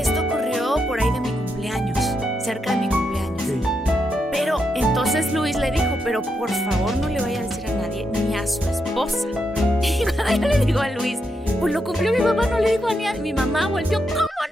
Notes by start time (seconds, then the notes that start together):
0.02 E2 E3 A3 D4 G4 A4 D5, kick, closed hi-hat, shaker
0.06 F#5
0.29 E5, closed hi-hat, shaker
0.52 A3 D4 G4, cross-stick, closed hi-hat, shaker
0.76 F#5, kick, closed hi-hat, shaker
1.00 B1 B2 B5, kick, closed hi-hat, shaker
1.24 B1 A3 D4 G4, cross-stick, closed hi-hat, shaker
1.47 closed hi-hat, shaker
1.71 B1, closed hi-hat, shaker
1.75 G5
1.93 A1 A2 G3 B3 C#4 G4 B4 C#5, kick, cross-stick, closed hi-hat, shaker
1.97 E5 G5
2.19 F#5, closed hi-hat, shaker
2.43 closed hi-hat, shaker
2.66 G3 B3 C#4 G5, cross-stick, closed hi-hat, shaker
2.91 E2 E3 C#6, kick, closed hi-hat, shaker
3.14 E2, closed hi-hat, shaker
3.38 G3 B3 C#4, cross-stick, closed hi-hat, shaker
3.62 C#2 A5, kick, closed hi-hat, shaker
3.84 D2 D3 F#3 C#4 E4 A4 C#6, kick, closed hi-hat, shaker
3.88 E5 F#5
4.10 D5, closed hi-hat, shaker
4.34 F#3 C#4 E4, cross-stick, closed hi-hat, shaker
4.57 E5, kick, closed hi-hat, shaker
4.78 B1 B2 A3 D4 A4 C#5 D5, kick, closed hi-hat, shaker
4.82 F#4 F#5 A5
5.04 F#2 A3 D4 F#4 F#5, cross-stick, closed hi-hat, shaker
5.28 closed hi-hat, shaker
5.52 B1 E5, closed hi-hat, shaker
5.73 E2 G4 B4, kick, cross-stick, closed hi-hat
5.77 E3 B3 D4 G4 D5 F#5, shaker
5.99 closed hi-hat, shaker
6.23 G5, closed hi-hat, shaker
6.47 G3 C#4 F#4, cross-stick, closed hi-hat, shaker
6.52 F#5
6.70 A1 A2 B4 C#5, kick, snare, shaker
6.74 F#5
6.87 snare
6.94 E2, shaker
7.03 high tom
7.18 G3 C#4 F#4, mid tom, shaker
7.35 mid tom
7.42 A1, shaker
7.51 floor tom
7.63 A1 A2 G#3 G#4 B4, kick, closed hi-hat, shaker
7.67 C#4 E4 C#5 E5
7.91 closed hi-hat, shaker
8.13 A1 G#3 C#4 E4, cross-stick, closed hi-hat, shaker
8.37 kick, closed hi-hat, shaker
8.61 E2 E3, kick, closed hi-hat, shaker
8.67 E5
8.85 G#3 C#4 E4 G#4, cross-stick, closed hi-hat, shaker
9.09 closed hi-hat, shaker
9.13 B4
9.31 A1 G#4 C#5 E5, kick, closed hi-hat, shaker
9.36 E5
9.54 C#2 C#3 G#3 B3 F4 G#4 B4 C#5, kick, cross-stick, closed hi-hat, shaker
9.59 F5
9.80 closed hi-hat, shaker
10.04 C#2, closed hi-hat, shaker
10.27 G#3 B3 F4, kick, cross-stick, closed hi-hat, shaker
10.51 G#1 G#2 G#3 B3 F4, kick, closed hi-hat, shaker
10.75 F5, closed hi-hat, shaker
10.97 G#3 B3 F4 G#5, cross-stick, closed hi-hat, shaker
11.23 C#2, kick, closed hi-hat, shaker
11.44 F#2 F#3 A3 E4 G#4 C#5, kick, closed hi-hat, shaker
11.50 E5
11.71 closed hi-hat, shaker
11.94 F#2, cross-stick, closed hi-hat, shaker
11.99 C#5
12.17 A3 E4 G#4 D5, kick, closed hi-hat, shaker
12.41 C#2 C#3, kick, closed hi-hat, shaker
12.45 E5
12.66 cross-stick, closed hi-hat, shaker
12.88 A3 E4 G#4, closed hi-hat, shaker
13.12 F#2 G#4 A4 C#5 E5, kick, closed hi-hat, shaker
13.33 F2 F3 A3 D#4 G4 A4 C5, kick, cross-stick, closed hi-hat
13.38 D#5, shaker
13.60 A3 D#4 G4, closed hi-hat, shaker
13.84 F2, closed hi-hat, shaker
13.90 D5
14.08 D#5, kick, cross-stick, closed hi-hat, shaker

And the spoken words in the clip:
Esto ocurrió por ahí de mi cumpleaños, cerca de mi cumpleaños. Pero entonces Luis le dijo, pero por favor no le vaya a decir a nadie ni a su esposa. Y cuando yo le digo a Luis, pues lo cumplió mi papá, no le dijo a ni a mi mamá, volteó, ¿cómo